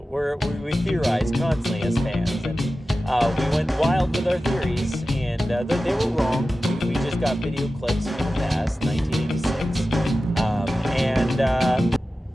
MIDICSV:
0, 0, Header, 1, 8, 480
1, 0, Start_track
1, 0, Key_signature, -5, "minor"
1, 0, Tempo, 621762
1, 330, Time_signature, 4, 2, 24, 8
1, 9234, End_track
2, 0, Start_track
2, 0, Title_t, "Reed electric piano"
2, 0, Program_c, 0, 4
2, 8008, Note_on_c, 0, 49, 66
2, 8017, Note_on_c, 0, 53, 62
2, 8018, Note_on_c, 0, 56, 61
2, 8022, Note_on_c, 0, 60, 74
2, 8206, Note_off_c, 0, 49, 0
2, 8210, Note_off_c, 0, 53, 0
2, 8211, Note_off_c, 0, 56, 0
2, 8213, Note_off_c, 0, 60, 0
2, 8490, Note_on_c, 0, 49, 80
2, 8496, Note_on_c, 0, 56, 62
2, 8497, Note_on_c, 0, 53, 64
2, 8503, Note_on_c, 0, 60, 75
2, 8686, Note_off_c, 0, 49, 0
2, 8689, Note_off_c, 0, 56, 0
2, 8690, Note_off_c, 0, 53, 0
2, 8693, Note_off_c, 0, 60, 0
2, 8966, Note_on_c, 0, 49, 77
2, 8966, Note_on_c, 0, 53, 66
2, 8975, Note_on_c, 0, 56, 71
2, 8975, Note_on_c, 0, 60, 89
2, 9164, Note_off_c, 0, 49, 0
2, 9164, Note_off_c, 0, 53, 0
2, 9168, Note_off_c, 0, 56, 0
2, 9168, Note_off_c, 0, 60, 0
2, 9234, End_track
3, 0, Start_track
3, 0, Title_t, "Clean electric guitar"
3, 0, Program_c, 1, 27
3, 324, Note_on_c, 1, 56, 60
3, 481, Note_off_c, 1, 56, 0
3, 561, Note_on_c, 1, 53, 61
3, 647, Note_off_c, 1, 53, 0
3, 688, Note_on_c, 1, 51, 56
3, 846, Note_off_c, 1, 51, 0
3, 1040, Note_on_c, 1, 49, 64
3, 1198, Note_off_c, 1, 49, 0
3, 1281, Note_on_c, 1, 53, 66
3, 1368, Note_off_c, 1, 53, 0
3, 1406, Note_on_c, 1, 53, 56
3, 1482, Note_off_c, 1, 53, 0
3, 1519, Note_on_c, 1, 49, 65
3, 1606, Note_off_c, 1, 49, 0
3, 1652, Note_on_c, 1, 53, 59
3, 1810, Note_off_c, 1, 53, 0
3, 1891, Note_on_c, 1, 51, 57
3, 1966, Note_off_c, 1, 51, 0
3, 1998, Note_on_c, 1, 49, 57
3, 2157, Note_off_c, 1, 49, 0
3, 2239, Note_on_c, 1, 56, 67
3, 2398, Note_off_c, 1, 56, 0
3, 2485, Note_on_c, 1, 53, 67
3, 2570, Note_off_c, 1, 53, 0
3, 2609, Note_on_c, 1, 51, 58
3, 2767, Note_off_c, 1, 51, 0
3, 2965, Note_on_c, 1, 49, 62
3, 3122, Note_off_c, 1, 49, 0
3, 3442, Note_on_c, 1, 48, 63
3, 3528, Note_off_c, 1, 48, 0
3, 3575, Note_on_c, 1, 53, 66
3, 3732, Note_off_c, 1, 53, 0
3, 3812, Note_on_c, 1, 51, 55
3, 3886, Note_off_c, 1, 51, 0
3, 3926, Note_on_c, 1, 49, 62
3, 4083, Note_off_c, 1, 49, 0
3, 4169, Note_on_c, 1, 56, 62
3, 4325, Note_off_c, 1, 56, 0
3, 4410, Note_on_c, 1, 53, 64
3, 4494, Note_off_c, 1, 53, 0
3, 4892, Note_on_c, 1, 49, 60
3, 5047, Note_off_c, 1, 49, 0
3, 5132, Note_on_c, 1, 53, 74
3, 5215, Note_off_c, 1, 53, 0
3, 5264, Note_on_c, 1, 53, 62
3, 5335, Note_off_c, 1, 53, 0
3, 5375, Note_on_c, 1, 49, 68
3, 5457, Note_off_c, 1, 49, 0
3, 5502, Note_on_c, 1, 53, 64
3, 5656, Note_off_c, 1, 53, 0
3, 5740, Note_on_c, 1, 51, 56
3, 5812, Note_off_c, 1, 51, 0
3, 5853, Note_on_c, 1, 49, 58
3, 6007, Note_off_c, 1, 49, 0
3, 6094, Note_on_c, 1, 56, 65
3, 6248, Note_off_c, 1, 56, 0
3, 6332, Note_on_c, 1, 53, 68
3, 6415, Note_off_c, 1, 53, 0
3, 6458, Note_on_c, 1, 51, 61
3, 6613, Note_off_c, 1, 51, 0
3, 6814, Note_on_c, 1, 49, 58
3, 6968, Note_off_c, 1, 49, 0
3, 7055, Note_on_c, 1, 51, 73
3, 7137, Note_off_c, 1, 51, 0
3, 7184, Note_on_c, 1, 51, 64
3, 7254, Note_off_c, 1, 51, 0
3, 7421, Note_on_c, 1, 53, 58
3, 7575, Note_off_c, 1, 53, 0
3, 7663, Note_on_c, 1, 51, 57
3, 7733, Note_off_c, 1, 51, 0
3, 7771, Note_on_c, 1, 49, 66
3, 7925, Note_off_c, 1, 49, 0
3, 8010, Note_on_c, 1, 56, 65
3, 8165, Note_off_c, 1, 56, 0
3, 8245, Note_on_c, 1, 53, 61
3, 8329, Note_off_c, 1, 53, 0
3, 8375, Note_on_c, 1, 51, 59
3, 8531, Note_off_c, 1, 51, 0
3, 8726, Note_on_c, 1, 49, 62
3, 8881, Note_off_c, 1, 49, 0
3, 8970, Note_on_c, 1, 53, 73
3, 9053, Note_off_c, 1, 53, 0
3, 9099, Note_on_c, 1, 53, 61
3, 9170, Note_off_c, 1, 53, 0
3, 9234, End_track
4, 0, Start_track
4, 0, Title_t, "Fingered electric bass"
4, 0, Program_c, 2, 33
4, 324, Note_on_c, 2, 34, 83
4, 445, Note_off_c, 2, 34, 0
4, 566, Note_on_c, 2, 34, 65
4, 789, Note_off_c, 2, 34, 0
4, 815, Note_on_c, 2, 46, 78
4, 931, Note_off_c, 2, 46, 0
4, 937, Note_on_c, 2, 46, 69
4, 1388, Note_off_c, 2, 46, 0
4, 1419, Note_on_c, 2, 46, 67
4, 1522, Note_off_c, 2, 46, 0
4, 1656, Note_on_c, 2, 34, 61
4, 2219, Note_off_c, 2, 34, 0
4, 2244, Note_on_c, 2, 32, 83
4, 2366, Note_off_c, 2, 32, 0
4, 2479, Note_on_c, 2, 32, 69
4, 2705, Note_off_c, 2, 32, 0
4, 2718, Note_on_c, 2, 39, 78
4, 2843, Note_off_c, 2, 39, 0
4, 2966, Note_on_c, 2, 39, 78
4, 3547, Note_off_c, 2, 39, 0
4, 3577, Note_on_c, 2, 30, 67
4, 3799, Note_off_c, 2, 30, 0
4, 3929, Note_on_c, 2, 32, 72
4, 4151, Note_off_c, 2, 32, 0
4, 4169, Note_on_c, 2, 34, 74
4, 4289, Note_off_c, 2, 34, 0
4, 4410, Note_on_c, 2, 34, 69
4, 4631, Note_off_c, 2, 34, 0
4, 4661, Note_on_c, 2, 46, 81
4, 4770, Note_off_c, 2, 46, 0
4, 4775, Note_on_c, 2, 46, 72
4, 5227, Note_off_c, 2, 46, 0
4, 5266, Note_on_c, 2, 46, 69
4, 5365, Note_off_c, 2, 46, 0
4, 5508, Note_on_c, 2, 34, 70
4, 6064, Note_off_c, 2, 34, 0
4, 6090, Note_on_c, 2, 32, 73
4, 6209, Note_off_c, 2, 32, 0
4, 6327, Note_on_c, 2, 32, 70
4, 6549, Note_off_c, 2, 32, 0
4, 6572, Note_on_c, 2, 39, 88
4, 6690, Note_off_c, 2, 39, 0
4, 6812, Note_on_c, 2, 39, 85
4, 7260, Note_off_c, 2, 39, 0
4, 7289, Note_on_c, 2, 30, 59
4, 7505, Note_off_c, 2, 30, 0
4, 7530, Note_on_c, 2, 32, 72
4, 7746, Note_off_c, 2, 32, 0
4, 7766, Note_on_c, 2, 34, 68
4, 7984, Note_off_c, 2, 34, 0
4, 8006, Note_on_c, 2, 34, 76
4, 8126, Note_off_c, 2, 34, 0
4, 8254, Note_on_c, 2, 34, 71
4, 8472, Note_off_c, 2, 34, 0
4, 8490, Note_on_c, 2, 46, 81
4, 8607, Note_off_c, 2, 46, 0
4, 8619, Note_on_c, 2, 46, 83
4, 9067, Note_off_c, 2, 46, 0
4, 9097, Note_on_c, 2, 46, 71
4, 9198, Note_off_c, 2, 46, 0
4, 9234, End_track
5, 0, Start_track
5, 0, Title_t, "Muted clean electric guitar strokes"
5, 3208, Note_on_c, 9, 29, 80
5, 3285, Note_off_c, 9, 29, 0
5, 3333, Note_on_c, 9, 29, 57
5, 3410, Note_off_c, 9, 29, 0
5, 7296, Note_on_c, 9, 29, 68
5, 7373, Note_off_c, 9, 29, 0
5, 9234, End_track
6, 0, Start_track
6, 0, Title_t, "Muted fingered electric bass strokes"
6, 454, Note_on_c, 9, 29, 28
6, 531, Note_off_c, 9, 29, 0
6, 3815, Note_on_c, 9, 29, 30
6, 3892, Note_off_c, 9, 29, 0
6, 4304, Note_on_c, 9, 29, 28
6, 4381, Note_off_c, 9, 29, 0
6, 9234, End_track
7, 0, Start_track
7, 0, Title_t, "Shekere"
7, 322, Note_on_c, 9, 82, 65
7, 399, Note_off_c, 9, 82, 0
7, 556, Note_on_c, 9, 82, 24
7, 633, Note_off_c, 9, 82, 0
7, 800, Note_on_c, 9, 82, 70
7, 877, Note_off_c, 9, 82, 0
7, 1039, Note_on_c, 9, 82, 25
7, 1117, Note_off_c, 9, 82, 0
7, 1278, Note_on_c, 9, 82, 72
7, 1355, Note_off_c, 9, 82, 0
7, 1518, Note_on_c, 9, 82, 25
7, 1595, Note_off_c, 9, 82, 0
7, 1747, Note_on_c, 9, 82, 65
7, 1824, Note_off_c, 9, 82, 0
7, 1994, Note_on_c, 9, 82, 25
7, 2071, Note_off_c, 9, 82, 0
7, 2233, Note_on_c, 9, 82, 71
7, 2310, Note_off_c, 9, 82, 0
7, 2483, Note_on_c, 9, 82, 24
7, 2560, Note_off_c, 9, 82, 0
7, 2724, Note_on_c, 9, 82, 68
7, 2801, Note_off_c, 9, 82, 0
7, 2962, Note_on_c, 9, 82, 24
7, 3039, Note_off_c, 9, 82, 0
7, 3197, Note_on_c, 9, 82, 78
7, 3275, Note_off_c, 9, 82, 0
7, 3439, Note_on_c, 9, 82, 22
7, 3516, Note_off_c, 9, 82, 0
7, 3684, Note_on_c, 9, 82, 61
7, 3761, Note_off_c, 9, 82, 0
7, 3923, Note_on_c, 9, 82, 25
7, 4000, Note_off_c, 9, 82, 0
7, 4163, Note_on_c, 9, 82, 71
7, 4241, Note_off_c, 9, 82, 0
7, 4404, Note_on_c, 9, 82, 24
7, 4481, Note_off_c, 9, 82, 0
7, 4632, Note_on_c, 9, 82, 72
7, 4709, Note_off_c, 9, 82, 0
7, 4881, Note_on_c, 9, 82, 23
7, 4958, Note_off_c, 9, 82, 0
7, 5119, Note_on_c, 9, 82, 84
7, 5197, Note_off_c, 9, 82, 0
7, 5359, Note_on_c, 9, 82, 21
7, 5436, Note_off_c, 9, 82, 0
7, 5605, Note_on_c, 9, 82, 72
7, 5682, Note_off_c, 9, 82, 0
7, 5845, Note_on_c, 9, 82, 27
7, 5922, Note_off_c, 9, 82, 0
7, 6085, Note_on_c, 9, 82, 69
7, 6162, Note_off_c, 9, 82, 0
7, 6338, Note_on_c, 9, 82, 22
7, 6415, Note_off_c, 9, 82, 0
7, 6566, Note_on_c, 9, 82, 70
7, 6644, Note_off_c, 9, 82, 0
7, 6810, Note_on_c, 9, 82, 22
7, 6887, Note_off_c, 9, 82, 0
7, 7051, Note_on_c, 9, 82, 77
7, 7128, Note_off_c, 9, 82, 0
7, 7293, Note_on_c, 9, 82, 23
7, 7370, Note_off_c, 9, 82, 0
7, 7530, Note_on_c, 9, 82, 63
7, 7607, Note_off_c, 9, 82, 0
7, 7778, Note_on_c, 9, 82, 28
7, 7855, Note_off_c, 9, 82, 0
7, 8007, Note_on_c, 9, 82, 80
7, 8084, Note_off_c, 9, 82, 0
7, 8244, Note_on_c, 9, 82, 22
7, 8321, Note_off_c, 9, 82, 0
7, 8475, Note_on_c, 9, 82, 73
7, 8552, Note_off_c, 9, 82, 0
7, 8726, Note_on_c, 9, 82, 26
7, 8803, Note_off_c, 9, 82, 0
7, 8963, Note_on_c, 9, 82, 80
7, 9040, Note_off_c, 9, 82, 0
7, 9197, Note_on_c, 9, 82, 24
7, 9234, Note_off_c, 9, 82, 0
7, 9234, End_track
8, 0, Start_track
8, 0, Title_t, "Drums"
8, 324, Note_on_c, 9, 36, 74
8, 324, Note_on_c, 9, 42, 57
8, 401, Note_off_c, 9, 36, 0
8, 401, Note_off_c, 9, 42, 0
8, 564, Note_on_c, 9, 42, 45
8, 641, Note_off_c, 9, 42, 0
8, 807, Note_on_c, 9, 42, 53
8, 884, Note_off_c, 9, 42, 0
8, 933, Note_on_c, 9, 36, 61
8, 936, Note_on_c, 9, 63, 58
8, 1011, Note_off_c, 9, 36, 0
8, 1013, Note_off_c, 9, 63, 0
8, 1040, Note_on_c, 9, 63, 56
8, 1044, Note_on_c, 9, 42, 46
8, 1118, Note_off_c, 9, 63, 0
8, 1122, Note_off_c, 9, 42, 0
8, 1169, Note_on_c, 9, 42, 29
8, 1170, Note_on_c, 9, 36, 55
8, 1246, Note_off_c, 9, 42, 0
8, 1248, Note_off_c, 9, 36, 0
8, 1275, Note_on_c, 9, 42, 63
8, 1277, Note_on_c, 9, 63, 76
8, 1352, Note_off_c, 9, 42, 0
8, 1354, Note_off_c, 9, 63, 0
8, 1405, Note_on_c, 9, 63, 55
8, 1408, Note_on_c, 9, 42, 26
8, 1483, Note_off_c, 9, 63, 0
8, 1485, Note_off_c, 9, 42, 0
8, 1517, Note_on_c, 9, 63, 73
8, 1521, Note_on_c, 9, 36, 52
8, 1521, Note_on_c, 9, 42, 41
8, 1594, Note_off_c, 9, 63, 0
8, 1598, Note_off_c, 9, 36, 0
8, 1598, Note_off_c, 9, 42, 0
8, 1759, Note_on_c, 9, 42, 62
8, 1762, Note_on_c, 9, 63, 69
8, 1836, Note_off_c, 9, 42, 0
8, 1839, Note_off_c, 9, 63, 0
8, 2003, Note_on_c, 9, 63, 59
8, 2004, Note_on_c, 9, 42, 47
8, 2081, Note_off_c, 9, 42, 0
8, 2081, Note_off_c, 9, 63, 0
8, 2235, Note_on_c, 9, 42, 53
8, 2240, Note_on_c, 9, 36, 81
8, 2312, Note_off_c, 9, 42, 0
8, 2317, Note_off_c, 9, 36, 0
8, 2367, Note_on_c, 9, 42, 27
8, 2444, Note_off_c, 9, 42, 0
8, 2475, Note_on_c, 9, 42, 43
8, 2481, Note_on_c, 9, 38, 62
8, 2552, Note_off_c, 9, 42, 0
8, 2559, Note_off_c, 9, 38, 0
8, 2610, Note_on_c, 9, 38, 54
8, 2687, Note_off_c, 9, 38, 0
8, 2712, Note_on_c, 9, 42, 50
8, 2789, Note_off_c, 9, 42, 0
8, 2846, Note_on_c, 9, 36, 65
8, 2848, Note_on_c, 9, 38, 53
8, 2923, Note_off_c, 9, 36, 0
8, 2925, Note_off_c, 9, 38, 0
8, 2956, Note_on_c, 9, 63, 66
8, 2958, Note_on_c, 9, 42, 45
8, 3033, Note_off_c, 9, 63, 0
8, 3035, Note_off_c, 9, 42, 0
8, 3089, Note_on_c, 9, 36, 60
8, 3089, Note_on_c, 9, 42, 26
8, 3166, Note_off_c, 9, 36, 0
8, 3167, Note_off_c, 9, 42, 0
8, 3195, Note_on_c, 9, 42, 59
8, 3201, Note_on_c, 9, 63, 80
8, 3272, Note_off_c, 9, 42, 0
8, 3279, Note_off_c, 9, 63, 0
8, 3326, Note_on_c, 9, 42, 27
8, 3331, Note_on_c, 9, 63, 56
8, 3403, Note_off_c, 9, 42, 0
8, 3408, Note_off_c, 9, 63, 0
8, 3438, Note_on_c, 9, 42, 37
8, 3438, Note_on_c, 9, 63, 79
8, 3443, Note_on_c, 9, 36, 46
8, 3444, Note_on_c, 9, 38, 57
8, 3515, Note_off_c, 9, 42, 0
8, 3516, Note_off_c, 9, 63, 0
8, 3520, Note_off_c, 9, 36, 0
8, 3521, Note_off_c, 9, 38, 0
8, 3570, Note_on_c, 9, 42, 25
8, 3648, Note_off_c, 9, 42, 0
8, 3678, Note_on_c, 9, 63, 67
8, 3682, Note_on_c, 9, 42, 51
8, 3755, Note_off_c, 9, 63, 0
8, 3759, Note_off_c, 9, 42, 0
8, 3817, Note_on_c, 9, 42, 25
8, 3894, Note_off_c, 9, 42, 0
8, 3924, Note_on_c, 9, 42, 42
8, 4002, Note_off_c, 9, 42, 0
8, 4167, Note_on_c, 9, 36, 80
8, 4167, Note_on_c, 9, 42, 53
8, 4244, Note_off_c, 9, 36, 0
8, 4245, Note_off_c, 9, 42, 0
8, 4300, Note_on_c, 9, 63, 58
8, 4378, Note_off_c, 9, 63, 0
8, 4406, Note_on_c, 9, 42, 44
8, 4412, Note_on_c, 9, 38, 61
8, 4483, Note_off_c, 9, 42, 0
8, 4489, Note_off_c, 9, 38, 0
8, 4542, Note_on_c, 9, 38, 54
8, 4619, Note_off_c, 9, 38, 0
8, 4643, Note_on_c, 9, 42, 52
8, 4720, Note_off_c, 9, 42, 0
8, 4774, Note_on_c, 9, 36, 60
8, 4778, Note_on_c, 9, 38, 57
8, 4779, Note_on_c, 9, 63, 60
8, 4851, Note_off_c, 9, 36, 0
8, 4855, Note_off_c, 9, 38, 0
8, 4856, Note_off_c, 9, 63, 0
8, 4882, Note_on_c, 9, 42, 43
8, 4893, Note_on_c, 9, 63, 60
8, 4959, Note_off_c, 9, 42, 0
8, 4970, Note_off_c, 9, 63, 0
8, 5011, Note_on_c, 9, 42, 31
8, 5014, Note_on_c, 9, 36, 51
8, 5088, Note_off_c, 9, 42, 0
8, 5092, Note_off_c, 9, 36, 0
8, 5117, Note_on_c, 9, 42, 59
8, 5135, Note_on_c, 9, 63, 88
8, 5194, Note_off_c, 9, 42, 0
8, 5212, Note_off_c, 9, 63, 0
8, 5252, Note_on_c, 9, 42, 28
8, 5329, Note_off_c, 9, 42, 0
8, 5363, Note_on_c, 9, 42, 38
8, 5366, Note_on_c, 9, 36, 52
8, 5369, Note_on_c, 9, 38, 49
8, 5372, Note_on_c, 9, 63, 82
8, 5441, Note_off_c, 9, 42, 0
8, 5443, Note_off_c, 9, 36, 0
8, 5447, Note_off_c, 9, 38, 0
8, 5449, Note_off_c, 9, 63, 0
8, 5606, Note_on_c, 9, 42, 61
8, 5609, Note_on_c, 9, 63, 76
8, 5683, Note_off_c, 9, 42, 0
8, 5686, Note_off_c, 9, 63, 0
8, 5843, Note_on_c, 9, 42, 41
8, 5853, Note_on_c, 9, 63, 54
8, 5920, Note_off_c, 9, 42, 0
8, 5930, Note_off_c, 9, 63, 0
8, 6088, Note_on_c, 9, 36, 75
8, 6091, Note_on_c, 9, 42, 66
8, 6166, Note_off_c, 9, 36, 0
8, 6169, Note_off_c, 9, 42, 0
8, 6214, Note_on_c, 9, 63, 61
8, 6217, Note_on_c, 9, 42, 27
8, 6223, Note_on_c, 9, 38, 27
8, 6292, Note_off_c, 9, 63, 0
8, 6294, Note_off_c, 9, 42, 0
8, 6300, Note_off_c, 9, 38, 0
8, 6328, Note_on_c, 9, 36, 57
8, 6331, Note_on_c, 9, 42, 45
8, 6337, Note_on_c, 9, 38, 71
8, 6405, Note_off_c, 9, 36, 0
8, 6408, Note_off_c, 9, 42, 0
8, 6415, Note_off_c, 9, 38, 0
8, 6455, Note_on_c, 9, 36, 50
8, 6461, Note_on_c, 9, 38, 57
8, 6533, Note_off_c, 9, 36, 0
8, 6538, Note_off_c, 9, 38, 0
8, 6565, Note_on_c, 9, 42, 54
8, 6642, Note_off_c, 9, 42, 0
8, 6694, Note_on_c, 9, 36, 62
8, 6772, Note_off_c, 9, 36, 0
8, 6800, Note_on_c, 9, 63, 65
8, 6806, Note_on_c, 9, 46, 54
8, 6877, Note_off_c, 9, 63, 0
8, 6883, Note_off_c, 9, 46, 0
8, 6937, Note_on_c, 9, 36, 58
8, 6939, Note_on_c, 9, 42, 25
8, 7014, Note_off_c, 9, 36, 0
8, 7016, Note_off_c, 9, 42, 0
8, 7044, Note_on_c, 9, 63, 89
8, 7050, Note_on_c, 9, 42, 63
8, 7121, Note_off_c, 9, 63, 0
8, 7128, Note_off_c, 9, 42, 0
8, 7172, Note_on_c, 9, 63, 63
8, 7184, Note_on_c, 9, 42, 26
8, 7249, Note_off_c, 9, 63, 0
8, 7261, Note_off_c, 9, 42, 0
8, 7287, Note_on_c, 9, 63, 81
8, 7289, Note_on_c, 9, 36, 47
8, 7296, Note_on_c, 9, 42, 39
8, 7302, Note_on_c, 9, 38, 54
8, 7364, Note_off_c, 9, 63, 0
8, 7366, Note_off_c, 9, 36, 0
8, 7373, Note_off_c, 9, 42, 0
8, 7379, Note_off_c, 9, 38, 0
8, 7415, Note_on_c, 9, 42, 27
8, 7492, Note_off_c, 9, 42, 0
8, 7521, Note_on_c, 9, 63, 62
8, 7530, Note_on_c, 9, 42, 56
8, 7599, Note_off_c, 9, 63, 0
8, 7607, Note_off_c, 9, 42, 0
8, 7653, Note_on_c, 9, 63, 59
8, 7657, Note_on_c, 9, 42, 26
8, 7663, Note_on_c, 9, 38, 55
8, 7730, Note_off_c, 9, 63, 0
8, 7734, Note_off_c, 9, 42, 0
8, 7740, Note_off_c, 9, 38, 0
8, 7765, Note_on_c, 9, 63, 81
8, 7771, Note_on_c, 9, 42, 40
8, 7843, Note_off_c, 9, 63, 0
8, 7849, Note_off_c, 9, 42, 0
8, 7900, Note_on_c, 9, 64, 79
8, 7977, Note_off_c, 9, 64, 0
8, 8004, Note_on_c, 9, 42, 57
8, 8006, Note_on_c, 9, 36, 85
8, 8081, Note_off_c, 9, 42, 0
8, 8083, Note_off_c, 9, 36, 0
8, 8138, Note_on_c, 9, 63, 64
8, 8216, Note_off_c, 9, 63, 0
8, 8239, Note_on_c, 9, 42, 43
8, 8245, Note_on_c, 9, 38, 68
8, 8249, Note_on_c, 9, 75, 67
8, 8316, Note_off_c, 9, 42, 0
8, 8322, Note_off_c, 9, 38, 0
8, 8326, Note_off_c, 9, 75, 0
8, 8376, Note_on_c, 9, 38, 66
8, 8453, Note_off_c, 9, 38, 0
8, 8485, Note_on_c, 9, 42, 52
8, 8562, Note_off_c, 9, 42, 0
8, 8614, Note_on_c, 9, 36, 65
8, 8614, Note_on_c, 9, 75, 54
8, 8619, Note_on_c, 9, 63, 59
8, 8622, Note_on_c, 9, 38, 58
8, 8691, Note_off_c, 9, 75, 0
8, 8692, Note_off_c, 9, 36, 0
8, 8696, Note_off_c, 9, 63, 0
8, 8699, Note_off_c, 9, 38, 0
8, 8728, Note_on_c, 9, 42, 43
8, 8734, Note_on_c, 9, 63, 66
8, 8805, Note_off_c, 9, 42, 0
8, 8811, Note_off_c, 9, 63, 0
8, 8853, Note_on_c, 9, 42, 31
8, 8854, Note_on_c, 9, 36, 56
8, 8930, Note_off_c, 9, 42, 0
8, 8931, Note_off_c, 9, 36, 0
8, 8960, Note_on_c, 9, 75, 63
8, 8969, Note_on_c, 9, 42, 56
8, 8975, Note_on_c, 9, 63, 89
8, 9037, Note_off_c, 9, 75, 0
8, 9046, Note_off_c, 9, 42, 0
8, 9052, Note_off_c, 9, 63, 0
8, 9099, Note_on_c, 9, 42, 30
8, 9106, Note_on_c, 9, 63, 65
8, 9176, Note_off_c, 9, 42, 0
8, 9183, Note_off_c, 9, 63, 0
8, 9206, Note_on_c, 9, 36, 54
8, 9207, Note_on_c, 9, 63, 73
8, 9234, Note_off_c, 9, 36, 0
8, 9234, Note_off_c, 9, 63, 0
8, 9234, End_track
0, 0, End_of_file